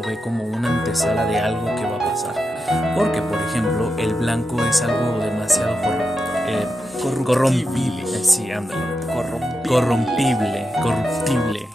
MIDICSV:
0, 0, Header, 1, 2, 480
1, 0, Start_track
1, 0, Key_signature, 4, "major"
1, 0, Tempo, 372208
1, 860, Time_signature, 3, 2, 24, 8
1, 860, Tempo, 340909
1, 3260, Tempo, 317628
1, 8540, Tempo, 361446
1, 11900, Tempo, 349243
1, 13340, Tempo, 323625
1, 16425, End_track
2, 0, Start_track
2, 0, Title_t, "Grand piano"
2, 0, Program_c, 0, 0
2, 0, Control_c, 0, 64, 127
2, 0, Note_on_c, 0, 47, 49
2, 0, Note_on_c, 0, 59, 38
2, 0, Note_on_c, 0, 68, 40
2, 0, Note_on_c, 0, 76, 55
2, 616, Note_off_c, 0, 76, 0
2, 815, Note_off_c, 0, 68, 0
2, 817, Note_off_c, 0, 59, 0
2, 843, Note_on_c, 0, 73, 89
2, 874, Note_on_c, 0, 40, 59
2, 892, Control_c, 0, 64, 0
2, 898, Note_off_c, 0, 47, 0
2, 1082, Note_on_c, 0, 71, 59
2, 1098, Note_off_c, 0, 73, 0
2, 1150, Control_c, 0, 64, 127
2, 1333, Note_on_c, 0, 76, 86
2, 1338, Note_off_c, 0, 71, 0
2, 1343, Note_off_c, 0, 40, 0
2, 1370, Note_on_c, 0, 59, 49
2, 1372, Note_on_c, 0, 68, 52
2, 1574, Note_on_c, 0, 80, 81
2, 1583, Note_off_c, 0, 76, 0
2, 1808, Note_on_c, 0, 78, 83
2, 1824, Note_off_c, 0, 80, 0
2, 2245, Note_off_c, 0, 59, 0
2, 2246, Note_off_c, 0, 68, 0
2, 2266, Note_on_c, 0, 76, 87
2, 2279, Note_off_c, 0, 78, 0
2, 2303, Note_on_c, 0, 47, 63
2, 2319, Control_c, 0, 64, 0
2, 2510, Note_on_c, 0, 78, 74
2, 2511, Note_off_c, 0, 76, 0
2, 2561, Control_c, 0, 64, 127
2, 2740, Note_on_c, 0, 80, 91
2, 2760, Note_off_c, 0, 47, 0
2, 2761, Note_off_c, 0, 78, 0
2, 2777, Note_on_c, 0, 59, 45
2, 2781, Note_on_c, 0, 68, 51
2, 3246, Note_off_c, 0, 80, 0
2, 3248, Note_on_c, 0, 76, 89
2, 3696, Note_off_c, 0, 59, 0
2, 3697, Note_off_c, 0, 68, 0
2, 3726, Note_on_c, 0, 78, 97
2, 3744, Note_off_c, 0, 76, 0
2, 3760, Note_on_c, 0, 40, 67
2, 3776, Control_c, 0, 64, 0
2, 3952, Note_on_c, 0, 76, 80
2, 3967, Control_c, 0, 64, 127
2, 3972, Note_off_c, 0, 78, 0
2, 4206, Note_on_c, 0, 75, 88
2, 4212, Note_off_c, 0, 76, 0
2, 4219, Note_off_c, 0, 40, 0
2, 4238, Note_on_c, 0, 63, 48
2, 4248, Note_on_c, 0, 69, 51
2, 4710, Note_on_c, 0, 73, 85
2, 4719, Note_off_c, 0, 75, 0
2, 5142, Note_off_c, 0, 63, 0
2, 5147, Note_off_c, 0, 69, 0
2, 5174, Note_on_c, 0, 71, 84
2, 5188, Note_off_c, 0, 73, 0
2, 5212, Note_on_c, 0, 40, 60
2, 5223, Control_c, 0, 64, 0
2, 5469, Control_c, 0, 64, 127
2, 5654, Note_off_c, 0, 40, 0
2, 5682, Note_on_c, 0, 69, 54
2, 5687, Note_on_c, 0, 63, 48
2, 6383, Note_off_c, 0, 71, 0
2, 6580, Note_off_c, 0, 69, 0
2, 6583, Note_off_c, 0, 63, 0
2, 6600, Note_on_c, 0, 73, 101
2, 6624, Note_on_c, 0, 32, 59
2, 6656, Control_c, 0, 64, 0
2, 6828, Note_on_c, 0, 71, 62
2, 6844, Note_off_c, 0, 73, 0
2, 6896, Control_c, 0, 64, 127
2, 7057, Note_on_c, 0, 75, 97
2, 7076, Note_off_c, 0, 32, 0
2, 7077, Note_off_c, 0, 71, 0
2, 7094, Note_on_c, 0, 68, 54
2, 7096, Note_on_c, 0, 64, 51
2, 7542, Note_on_c, 0, 76, 71
2, 7566, Note_off_c, 0, 75, 0
2, 7991, Note_on_c, 0, 75, 98
2, 7999, Note_off_c, 0, 68, 0
2, 8000, Note_off_c, 0, 64, 0
2, 8032, Note_on_c, 0, 30, 64
2, 8037, Note_off_c, 0, 76, 0
2, 8081, Control_c, 0, 64, 0
2, 8231, Note_on_c, 0, 76, 80
2, 8261, Note_off_c, 0, 75, 0
2, 8313, Control_c, 0, 64, 127
2, 8490, Note_on_c, 0, 78, 98
2, 8508, Note_off_c, 0, 76, 0
2, 8512, Note_off_c, 0, 30, 0
2, 8530, Note_on_c, 0, 61, 44
2, 8541, Note_on_c, 0, 69, 46
2, 8715, Note_on_c, 0, 75, 81
2, 8742, Note_off_c, 0, 78, 0
2, 8942, Note_on_c, 0, 73, 79
2, 8973, Note_off_c, 0, 75, 0
2, 9173, Note_on_c, 0, 76, 81
2, 9209, Note_off_c, 0, 73, 0
2, 9420, Note_off_c, 0, 61, 0
2, 9424, Note_off_c, 0, 69, 0
2, 9427, Note_on_c, 0, 75, 79
2, 9445, Note_off_c, 0, 76, 0
2, 9457, Note_on_c, 0, 35, 51
2, 9501, Control_c, 0, 64, 0
2, 9788, Control_c, 0, 64, 127
2, 9946, Note_off_c, 0, 35, 0
2, 9957, Note_on_c, 0, 59, 39
2, 9965, Note_on_c, 0, 66, 43
2, 10882, Note_off_c, 0, 59, 0
2, 10886, Note_off_c, 0, 66, 0
2, 10930, Note_on_c, 0, 42, 51
2, 10967, Control_c, 0, 64, 0
2, 11182, Control_c, 0, 64, 127
2, 11393, Note_off_c, 0, 42, 0
2, 11400, Note_on_c, 0, 59, 37
2, 11411, Note_on_c, 0, 66, 40
2, 11875, Note_off_c, 0, 75, 0
2, 12327, Note_off_c, 0, 59, 0
2, 12332, Note_off_c, 0, 66, 0
2, 12349, Note_on_c, 0, 73, 79
2, 12381, Note_on_c, 0, 40, 51
2, 12417, Control_c, 0, 64, 0
2, 12578, Note_on_c, 0, 71, 50
2, 12603, Note_off_c, 0, 73, 0
2, 12662, Control_c, 0, 64, 127
2, 12840, Note_off_c, 0, 71, 0
2, 12844, Note_off_c, 0, 40, 0
2, 12846, Note_on_c, 0, 76, 75
2, 12877, Note_on_c, 0, 64, 46
2, 12878, Note_on_c, 0, 59, 37
2, 13304, Note_on_c, 0, 78, 75
2, 13332, Note_off_c, 0, 76, 0
2, 13780, Note_off_c, 0, 64, 0
2, 13781, Note_off_c, 0, 59, 0
2, 13794, Note_on_c, 0, 76, 81
2, 13812, Note_off_c, 0, 78, 0
2, 13830, Note_on_c, 0, 47, 47
2, 13859, Control_c, 0, 64, 0
2, 14022, Note_on_c, 0, 78, 69
2, 14053, Note_off_c, 0, 76, 0
2, 14079, Control_c, 0, 64, 127
2, 14279, Note_on_c, 0, 80, 87
2, 14291, Note_off_c, 0, 78, 0
2, 14301, Note_off_c, 0, 47, 0
2, 14309, Note_on_c, 0, 59, 40
2, 14321, Note_on_c, 0, 64, 44
2, 14523, Note_on_c, 0, 78, 75
2, 14546, Note_off_c, 0, 80, 0
2, 14777, Note_on_c, 0, 76, 73
2, 14796, Note_off_c, 0, 78, 0
2, 15232, Note_off_c, 0, 59, 0
2, 15239, Note_off_c, 0, 64, 0
2, 15264, Note_on_c, 0, 78, 84
2, 15275, Note_off_c, 0, 76, 0
2, 15297, Note_on_c, 0, 40, 53
2, 15324, Control_c, 0, 64, 0
2, 15493, Note_on_c, 0, 76, 72
2, 15507, Note_off_c, 0, 78, 0
2, 15529, Control_c, 0, 64, 127
2, 15716, Note_on_c, 0, 75, 81
2, 15737, Note_off_c, 0, 76, 0
2, 15740, Note_off_c, 0, 40, 0
2, 15757, Note_on_c, 0, 59, 42
2, 15764, Note_on_c, 0, 63, 45
2, 15955, Note_on_c, 0, 71, 78
2, 15967, Note_off_c, 0, 75, 0
2, 16175, Note_on_c, 0, 73, 77
2, 16208, Note_off_c, 0, 71, 0
2, 16425, Note_off_c, 0, 59, 0
2, 16425, Note_off_c, 0, 63, 0
2, 16425, Note_off_c, 0, 73, 0
2, 16425, End_track
0, 0, End_of_file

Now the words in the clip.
ve como una antesala de algo que va a pasar. Porque, por ejemplo, el blanco es algo demasiado eh, corrompible. Eh, sí, ándale. Corrompible. Corrompible, corruptible.